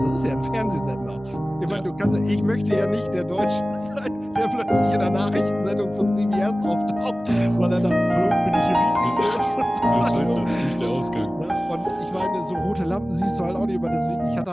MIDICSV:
0, 0, Header, 1, 2, 480
1, 0, Start_track
1, 0, Tempo, 684151
1, 1424, Time_signature, 4, 2, 24, 8
1, 2376, Tempo, 652174
1, 3816, Tempo, 639659
1, 7176, Tempo, 667408
1, 8136, Tempo, 699301
1, 9096, Tempo, 653595
1, 10484, End_track
2, 0, Start_track
2, 0, Title_t, "Grand piano"
2, 0, Program_c, 0, 0
2, 0, Control_c, 0, 64, 127
2, 0, Note_on_c, 0, 36, 73
2, 0, Note_on_c, 0, 43, 54
2, 0, Note_on_c, 0, 48, 53
2, 0, Note_on_c, 0, 70, 73
2, 0, Note_on_c, 0, 75, 70
2, 0, Note_on_c, 0, 79, 68
2, 0, Note_on_c, 0, 82, 103
2, 452, Note_on_c, 0, 55, 64
2, 660, Note_off_c, 0, 43, 0
2, 897, Note_off_c, 0, 82, 0
2, 902, Note_off_c, 0, 70, 0
2, 903, Note_off_c, 0, 75, 0
2, 903, Note_off_c, 0, 79, 0
2, 904, Note_off_c, 0, 48, 0
2, 938, Note_on_c, 0, 51, 61
2, 1399, Note_off_c, 0, 36, 0
2, 1399, Note_off_c, 0, 55, 0
2, 1412, Note_off_c, 0, 51, 0
2, 1429, Note_on_c, 0, 32, 52
2, 1433, Control_c, 0, 64, 0
2, 1433, Note_on_c, 0, 44, 54
2, 1561, Control_c, 0, 64, 127
2, 1669, Note_on_c, 0, 51, 43
2, 1898, Note_on_c, 0, 75, 74
2, 1911, Note_on_c, 0, 68, 56
2, 1912, Note_on_c, 0, 72, 50
2, 1913, Note_on_c, 0, 56, 44
2, 2146, Note_on_c, 0, 60, 47
2, 2368, Note_off_c, 0, 56, 0
2, 2370, Note_off_c, 0, 75, 0
2, 2370, Note_on_c, 0, 80, 86
2, 2374, Note_off_c, 0, 72, 0
2, 2379, Note_on_c, 0, 56, 52
2, 2380, Note_on_c, 0, 75, 65
2, 2385, Note_on_c, 0, 72, 61
2, 2592, Note_off_c, 0, 51, 0
2, 2835, Note_off_c, 0, 68, 0
2, 2869, Note_on_c, 0, 63, 51
2, 3075, Note_off_c, 0, 60, 0
2, 3089, Note_on_c, 0, 79, 84
2, 3120, Note_off_c, 0, 80, 0
2, 3314, Note_off_c, 0, 56, 0
2, 3314, Note_off_c, 0, 75, 0
2, 3315, Note_off_c, 0, 32, 0
2, 3317, Note_off_c, 0, 44, 0
2, 3317, Note_off_c, 0, 72, 0
2, 3329, Note_on_c, 0, 77, 85
2, 3342, Note_on_c, 0, 72, 61
2, 3343, Note_off_c, 0, 79, 0
2, 3344, Note_on_c, 0, 68, 57
2, 3353, Note_on_c, 0, 44, 59
2, 3356, Note_on_c, 0, 32, 57
2, 3595, Note_on_c, 0, 51, 49
2, 3791, Note_off_c, 0, 63, 0
2, 3809, Note_on_c, 0, 75, 71
2, 3812, Note_off_c, 0, 68, 0
2, 3812, Note_off_c, 0, 72, 0
2, 3823, Note_on_c, 0, 72, 50
2, 3824, Note_off_c, 0, 77, 0
2, 3824, Note_on_c, 0, 68, 51
2, 3836, Note_on_c, 0, 56, 49
2, 4082, Note_on_c, 0, 60, 51
2, 4304, Note_off_c, 0, 56, 0
2, 4315, Note_on_c, 0, 56, 56
2, 4519, Note_off_c, 0, 51, 0
2, 4555, Note_on_c, 0, 79, 67
2, 4772, Note_off_c, 0, 79, 0
2, 4790, Note_on_c, 0, 63, 58
2, 4793, Note_on_c, 0, 77, 70
2, 4986, Note_off_c, 0, 75, 0
2, 4993, Note_off_c, 0, 68, 0
2, 4993, Note_off_c, 0, 72, 0
2, 5004, Note_off_c, 0, 60, 0
2, 5009, Note_off_c, 0, 77, 0
2, 5032, Note_on_c, 0, 75, 67
2, 5231, Note_off_c, 0, 44, 0
2, 5233, Note_off_c, 0, 32, 0
2, 5235, Note_off_c, 0, 56, 0
2, 5245, Note_off_c, 0, 63, 0
2, 5245, Note_off_c, 0, 75, 0
2, 5264, Control_c, 0, 64, 0
2, 5269, Note_on_c, 0, 46, 71
2, 5272, Note_on_c, 0, 34, 62
2, 5394, Control_c, 0, 64, 127
2, 5496, Note_on_c, 0, 53, 56
2, 5733, Note_on_c, 0, 63, 57
2, 5740, Note_on_c, 0, 75, 92
2, 5884, Note_on_c, 0, 77, 80
2, 5898, Note_off_c, 0, 75, 0
2, 5983, Note_on_c, 0, 65, 56
2, 6043, Note_on_c, 0, 79, 93
2, 6050, Note_off_c, 0, 77, 0
2, 6206, Note_off_c, 0, 63, 0
2, 6209, Note_off_c, 0, 79, 0
2, 6209, Note_on_c, 0, 77, 67
2, 6210, Note_on_c, 0, 80, 102
2, 6215, Note_on_c, 0, 75, 72
2, 6218, Note_on_c, 0, 63, 61
2, 6370, Note_on_c, 0, 82, 100
2, 6372, Note_off_c, 0, 80, 0
2, 6419, Note_off_c, 0, 53, 0
2, 6525, Note_on_c, 0, 84, 93
2, 6533, Note_off_c, 0, 82, 0
2, 6684, Note_on_c, 0, 82, 90
2, 6692, Note_off_c, 0, 84, 0
2, 6702, Note_on_c, 0, 68, 59
2, 6854, Note_off_c, 0, 82, 0
2, 6855, Note_on_c, 0, 79, 85
2, 6911, Note_off_c, 0, 65, 0
2, 7018, Note_on_c, 0, 80, 84
2, 7020, Note_off_c, 0, 79, 0
2, 7148, Note_off_c, 0, 77, 0
2, 7150, Note_off_c, 0, 75, 0
2, 7153, Note_off_c, 0, 46, 0
2, 7153, Note_off_c, 0, 63, 0
2, 7154, Note_off_c, 0, 34, 0
2, 7178, Note_on_c, 0, 82, 93
2, 7181, Note_on_c, 0, 34, 64
2, 7182, Note_on_c, 0, 46, 69
2, 7183, Note_off_c, 0, 80, 0
2, 7189, Note_on_c, 0, 75, 66
2, 7189, Note_on_c, 0, 77, 59
2, 7417, Note_on_c, 0, 53, 52
2, 7628, Note_off_c, 0, 68, 0
2, 7663, Note_on_c, 0, 63, 51
2, 7899, Note_on_c, 0, 65, 52
2, 8135, Note_off_c, 0, 63, 0
2, 8145, Note_on_c, 0, 63, 51
2, 8351, Note_off_c, 0, 53, 0
2, 8371, Note_on_c, 0, 79, 83
2, 8610, Note_on_c, 0, 80, 71
2, 8623, Note_on_c, 0, 68, 47
2, 8625, Note_off_c, 0, 79, 0
2, 8835, Note_off_c, 0, 82, 0
2, 8838, Note_off_c, 0, 65, 0
2, 8840, Note_off_c, 0, 75, 0
2, 8840, Note_off_c, 0, 77, 0
2, 8854, Note_on_c, 0, 82, 80
2, 8863, Note_on_c, 0, 75, 57
2, 8864, Note_off_c, 0, 80, 0
2, 9071, Note_off_c, 0, 34, 0
2, 9072, Note_off_c, 0, 46, 0
2, 9073, Note_off_c, 0, 63, 0
2, 9081, Note_off_c, 0, 75, 0
2, 9084, Note_off_c, 0, 68, 0
2, 9091, Note_on_c, 0, 79, 66
2, 9100, Note_off_c, 0, 82, 0
2, 9105, Control_c, 0, 64, 0
2, 9107, Note_on_c, 0, 39, 46
2, 9108, Note_on_c, 0, 70, 50
2, 9232, Control_c, 0, 64, 127
2, 9353, Note_on_c, 0, 46, 37
2, 9555, Note_off_c, 0, 79, 0
2, 9583, Note_on_c, 0, 79, 66
2, 9587, Note_off_c, 0, 70, 0
2, 9598, Note_on_c, 0, 70, 46
2, 9603, Note_on_c, 0, 51, 39
2, 9848, Note_on_c, 0, 58, 42
2, 10060, Note_on_c, 0, 77, 74
2, 10067, Note_off_c, 0, 70, 0
2, 10071, Note_off_c, 0, 51, 0
2, 10078, Note_on_c, 0, 70, 47
2, 10081, Note_off_c, 0, 79, 0
2, 10082, Note_on_c, 0, 51, 41
2, 10281, Note_off_c, 0, 46, 0
2, 10300, Note_on_c, 0, 75, 63
2, 10307, Note_off_c, 0, 77, 0
2, 10317, Note_on_c, 0, 46, 39
2, 10484, Note_off_c, 0, 39, 0
2, 10484, Note_off_c, 0, 46, 0
2, 10484, Note_off_c, 0, 51, 0
2, 10484, Note_off_c, 0, 58, 0
2, 10484, Note_off_c, 0, 70, 0
2, 10484, Note_off_c, 0, 75, 0
2, 10484, End_track
0, 0, End_of_file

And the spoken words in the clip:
Das ist ja ein Fernsehsender. Ich meine, ja. du kannst, ich möchte ja nicht der Deutsche sein, der plötzlich in der Nachrichtensendung von CBS auftaucht, weil er da, bin ich hier richtig? So, das Scheiße, das ist nicht der Ausgang. Ne? Und ich meine, so rote Lampen siehst du halt auch nicht, aber deswegen, ich hatte